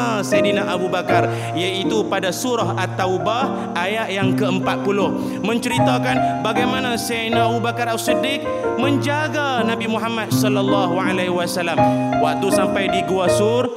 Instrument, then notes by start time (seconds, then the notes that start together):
upright piano
Already playing: C3 G#4 C5
0.32 F3 G#3 D#4 D#5
1.09 A#2 A#4 F5
1.84 F3 A#3 D#4
2.60 A#2
3.01 G5
3.20 F5
3.41 G3 A#3 F4 D5
4.22 C3
4.63 C5
5.00 G3 C4 D#4
5.70 A#5
5.77 C3 D#5 G#5
6.08 G5
6.16 F5
6.55 G#3 D#4 F4 G5
7.32 A#2 A#4 F5
8.08 A#3 D#4 F4 D#5
8.45 C5
8.63 F4 A#4
8.82 A#2
9.57 G3 A#3 F4
10.31 C3
10.68 D#4 C5
11.04 G3 C4 D#4
11.77 C3 D#5 G#5
12.12 F5
12.50 G#3 D#4 F4 D#5
12.89 F5
13.26 A#2 A#4 D#5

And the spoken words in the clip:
Sayyidina Abu Bakar iaitu pada surah At-Taubah ayat yang ke-40 menceritakan bagaimana Sayyidina Abu Bakar As-Siddiq menjaga Nabi Muhammad sallallahu alaihi wasallam. Waktu sampai di Gua Sur